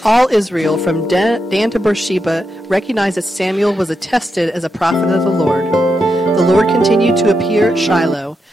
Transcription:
Already playing: synth keys F3 C4 G4 A4 E5, nylon-string guitar D4
0.62 synth keys G3 D4 F4 A4 A#4
4.91 synth keys F3 C4 G4 A4 E5
5.47 nylon-string guitar A4
5.72 synth keys F3 C4 G4 A4 E5, nylon-string guitar C5
6.01 nylon-string guitar A4
6.26 synth keys F3 C4 G4 A4 D5
6.39 synth keys F3 C4 G4 A4 E5
6.54 nylon-string guitar A4
6.67 synth keys F3 C4 G4 A4 F5
6.79 synth keys F3 C4 G4 A4 D5, nylon-string guitar G4
7.08 nylon-string guitar F4
7.62 nylon-string guitar F4
7.73 nylon-string guitar E4
7.87 synth keys F3 C4 G4 A4 E5

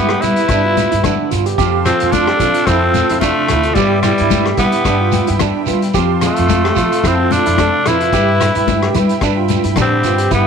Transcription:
Already playing: upright bass G2, nylon-string guitar G2 B3 E4, tenor saxophone B3, trumpet G4
0.09 tine electric piano G4, cross-stick
0.20 nylon-string guitar G3 B3, upright bass G3, tenor saxophone E4, tine electric piano E4, trumpet B4, closed hi-hat, shekere
0.36 closed hi-hat, shekere
0.49 upright bass G2, nylon-string guitar B3, tine electric piano D4, kick, cross-stick, closed hi-hat, muted conga, shekere
0.65 tine electric piano F4
0.77 closed hi-hat, high conga, shekere
0.92 upright bass G2, tine electric piano E4, closed hi-hat, shekere
1.03 nylon-string guitar D3 B3, tine electric piano D4, kick, cross-stick, closed hi-hat, high conga, low conga, shekere
1.31 upright bass G2, tine electric piano F4, nylon-string guitar B4, closed hi-hat, muted conga, shekere
1.46 tine electric piano G4, closed hi-hat
1.58 upright bass F2, nylon-string guitar F3, tine electric piano G4, accordion F5 A5 C6, kick, closed hi-hat, muted conga, shekere
1.85 tenor saxophone C4, nylon-string guitar F4, tine electric piano F4, trumpet A4, cross-stick, closed hi-hat, muted conga, shekere
2.00 upright bass F2, tine electric piano F4, closed hi-hat, shekere
2.12 tenor saxophone D4, nylon-string guitar A4, trumpet A4, kick, closed hi-hat, high conga, shekere
2.27 tine electric piano G4, cross-stick
2.39 upright bass F3, nylon-string guitar C4 A4, tine electric piano F4, kick, closed hi-hat, shekere
2.54 closed hi-hat, shekere
2.66 upright bass F2, tenor saxophone C4, tine electric piano E4, nylon-string guitar F4, trumpet A4, kick, cross-stick, closed hi-hat, muted conga, shekere
2.84 tine electric piano F4
2.94 closed hi-hat, high conga, shekere
3.09 upright bass F2, tine electric piano E4, closed hi-hat, shekere
3.20 nylon-string guitar C3 A4, tenor saxophone A3, tine electric piano D4, trumpet F4, kick, cross-stick, closed hi-hat, high conga, shekere
3.48 upright bass D2, tine electric piano E4, nylon-string guitar A4, cross-stick, closed hi-hat, muted conga, shekere
3.63 tine electric piano F4, closed hi-hat
3.74 nylon-string guitar G2 G3 B3 E4 B4, upright bass G2, tenor saxophone G3, trumpet E4, tine electric piano G4, accordion E5 G5 B5, kick, closed hi-hat, muted conga, shekere
4.02 tenor saxophone G3, nylon-string guitar B3, trumpet E4, tine electric piano E4, cross-stick, closed hi-hat, muted conga, shekere
4.18 upright bass G2, tine electric piano E4, closed hi-hat, shekere
4.30 nylon-string guitar E4, kick, closed hi-hat, high conga, shekere
4.46 tine electric piano G4, cross-stick
4.57 nylon-string guitar G3 B4, upright bass G3, tenor saxophone B3, tine electric piano E4, trumpet G4, kick, closed hi-hat, shekere
4.72 closed hi-hat, shekere
4.85 upright bass G2, nylon-string guitar B3, tine electric piano D4, kick, cross-stick, closed hi-hat, muted conga, shekere
5.01 tine electric piano F4
5.12 closed hi-hat, high conga, shekere
5.27 upright bass G2, tine electric piano E4, closed hi-hat, shekere
5.39 tine electric piano D4, nylon-string guitar E4, kick, cross-stick, closed hi-hat, high conga, low conga, shekere
5.66 upright bass G3, tine electric piano F4, nylon-string guitar B4, closed hi-hat, muted conga, shekere
5.82 closed hi-hat
5.94 upright bass F2, nylon-string guitar F3, tine electric piano G4, accordion F5 A5 C6, kick, closed hi-hat, muted conga, shekere
6.21 nylon-string guitar C4, tine electric piano F4, cross-stick, closed hi-hat, muted conga, shekere
6.26 tenor saxophone A3, trumpet F4
6.36 upright bass F2, tine electric piano F4, closed hi-hat, shekere
6.49 nylon-string guitar A4, kick, closed hi-hat, high conga, shekere
6.64 tine electric piano G4, cross-stick
6.76 upright bass F3, nylon-string guitar A3 A4, tine electric piano F4, kick, closed hi-hat, shekere
6.92 closed hi-hat, shekere
7.04 upright bass F2, nylon-string guitar C4, tenor saxophone C4, tine electric piano E4, trumpet A4, kick, cross-stick, closed hi-hat, muted conga, shekere
7.20 tine electric piano F4
7.31 tenor saxophone D4, closed hi-hat, high conga, shekere
7.35 trumpet A4
7.46 upright bass F2, tine electric piano E4, closed hi-hat, shekere
7.58 nylon-string guitar C3 A4, tine electric piano D4, kick, cross-stick, closed hi-hat, high conga, shekere
7.86 upright bass F2, nylon-string guitar C4, tine electric piano E4, tenor saxophone E4, trumpet B4, cross-stick, closed hi-hat, muted conga, shekere
8.01 closed hi-hat
8.13 nylon-string guitar G2, upright bass G2, tine electric piano G4, accordion E5 G5 B5, kick, closed hi-hat, muted conga, shekere
8.40 nylon-string guitar D4, tine electric piano E4, cross-stick, closed hi-hat, muted conga, shekere
8.55 upright bass G2, tine electric piano E4, closed hi-hat
8.67 nylon-string guitar D4, kick, closed hi-hat, high conga, shekere
8.82 tine electric piano G4, cross-stick
8.94 upright bass G3, nylon-string guitar G3 B4, tine electric piano E4, closed hi-hat, low conga, shekere
9.09 closed hi-hat, shekere
9.21 upright bass G2, tine electric piano D4, nylon-string guitar D4, kick, cross-stick, closed hi-hat, muted conga, shekere
9.37 tine electric piano F4
9.48 closed hi-hat, high conga, shekere
9.64 upright bass G2, tine electric piano E4, closed hi-hat
9.76 upright bass A2, nylon-string guitar D3 E4, tine electric piano D4, kick, cross-stick, closed hi-hat, high conga, low conga, shekere
9.80 tenor saxophone C4, trumpet G4
10.03 upright bass G2, tine electric piano F4, nylon-string guitar B4, closed hi-hat, muted conga, shekere
10.18 tine electric piano G4, closed hi-hat, shekere
10.31 upright bass G2, nylon-string guitar G2, tenor saxophone B3, tine electric piano E4, trumpet G4, kick, closed hi-hat, shekere

